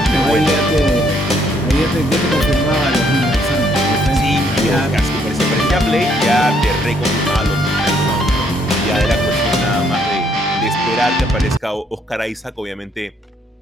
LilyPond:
<<
  \new Staff \with { instrumentName = "Lead electric guitar" } { \time 4/4 \key f \mixolydian \tempo 4 = 146 g''4 d''8 d''4 r4. | r4. c''16 d''4 f''16 g''8. f''16 | d''4 g''8 g''4 r4. | r4. d''16 f''4 g''16 a''8. bes''16~ |
bes''16 r4 r16 d''16 f''4 g''16 bes''8. c'''16~ | c'''16 r4 r16 c''16 d''4 f''4~ f''16 | g''4. a''4. r4 | }
  \new Staff \with { instrumentName = "Distorted electric guitar" } { \clef bass \time 4/4 \key f \mixolydian <g, d g>8 <g, d>8 <g, d g>8 <g, d>8 <g, d>8 <g, d g>8 <g, d>8 <g, d>8 | <f, c f>8 <f, c>8 <f, c f>8 <f, c>8 <f, c>8 <f, c f>8 <f, c>8 <f, c>8 | <g, d g>8 <g, d>8 <g, d g>8 <g, d>8 <g, d>8 <g, d g>8 <g, d>8 <g, d>8 | <d a d'>8 <d a>8 <d a d'>8 <d a>8 <d a>8 <d a d'>8 <d a>8 <d a>8 |
<g, d g>8 <g, d>8 <g, d g>8 <g, d>8 <g, d>8 <g, d g>8 <g, d>8 <g, d>8 | <f, c f>8 <f, c>8 <f, c f>8 <f, c>8 <f, c>8 <f, c f>8 <f, c>8 <f, c>8 | <g, d g>8 <g, d>8 <g, d g>8 <g, d>8 <f, c f>8 <f, c f>8 <f, c>8 <f, c>8 | }
  \new Staff \with { instrumentName = "Distorted electric guitar" } { \clef bass \time 4/4 \key f \mixolydian <g, d g>8 <g, d>8 <g, d g>8 <g, d>8 <g, d>8 <g, d g>8 <g, d>8 <g, d>8 | <f, c f>8 <f, c>8 <f, c f>8 <f, c>8 <f, c>8 <f, c f>8 <f, c>8 <f, c>8 | <g, d g>8 <g, d>8 <g, d g>8 <g, d>8 <g, d>8 <g, d g>8 <g, d>8 <g, d>8 | <d a d'>8 <d a>8 <d a d'>8 <d a>8 <d a>8 <d a d'>8 <d a>8 <d a>8 |
<g, d g>8 <g, d>8 <g, d g>8 <g, d>8 <g, d>8 <g, d g>8 <g, d>8 <g, d>8 | <f, c f>8 <f, c>8 <f, c f>8 <f, c>8 <f, c>8 <f, c f>8 <f, c>8 <f, c>8 | <g, d g>8 <g, d>8 <g, d g>8 <g, d>8 <f, c f>8 <f, c f>8 <f, c>8 <f, c>8 | }
  \new Staff \with { instrumentName = "Picked electric bass" } { \clef bass \time 4/4 \key f \mixolydian g,,8 g,,8 g,,4 g,,8 g,,8 g,,8 e,,8 | f,,8 f,,8 f,,8 f,,8 f,,8 c,8 bes,,8 a,,8 | g,,8 g,,8 g,,4 g,,8 g,,8 g,,8 g,,8 | d,8 d,8 d,8 d,8 d,8 a,8 g,8 d8 |
g,,8 g,,8 g,,4 g,,8 g,,8 g,,8 e,,8 | f,,8 f,,8 f,,8 f,,8 f,,8 c,8 bes,,8 f,8 | r1 | }
  \new DrumStaff \with { instrumentName = "Drums" } \drummode { \time 4/4 <hho bd>8 hho8 <hho sn>8 hho16 bd16 <hho bd>8 hho8 <hho sn>8 hho8 | <hho bd>8 hho8 <hho sn>8 hho16 bd16 <hho bd>8 hho8 <hho sn>8 hho8 | <hho bd>8 hho8 <hho sn>8 hho16 bd16 <hho bd>8 hho8 <hho sn>8 hho8 | <hho bd>8 hho8 <hho sn>8 hho16 bd16 <hho bd>8 hho8 <hho sn>8 hho8 |
<hho bd>8 hho8 <hho sn>8 hho16 bd16 <hho bd>8 hho8 <hho sn>8 hho8 | <hho bd>8 hho8 <hho sn>8 hho16 bd16 <hho bd>8 hho8 <hho sn>8 hho8 | r4 r4 r4 bd16 bd16 bd16 tomfh16 | }
>>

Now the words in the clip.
Pero bueno. Ahí ya te, ahí ya te, ya te confirmaba los Midnight Suns de frente. Sí, o sea, si aparecía, Blade, ya te reconfirmaba los Midnight Suns, ¿no? Y ya era cuestión nada más de, de esperar que aparezca Oscar Isaac, obviamente